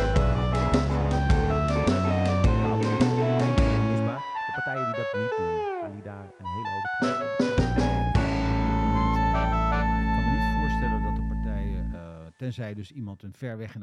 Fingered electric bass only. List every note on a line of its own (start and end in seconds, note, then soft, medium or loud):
0.00 0.14 G#1 medium
0.16 0.71 B1 medium
0.72 1.27 C#2 medium
1.30 1.85 D2 medium
1.86 2.42 F#2 medium
2.44 2.99 A2 medium
3.00 3.55 B2 medium
3.58 4.06 A2 medium
7.58 8.13 A#1 medium
8.15 11.89 A1 loud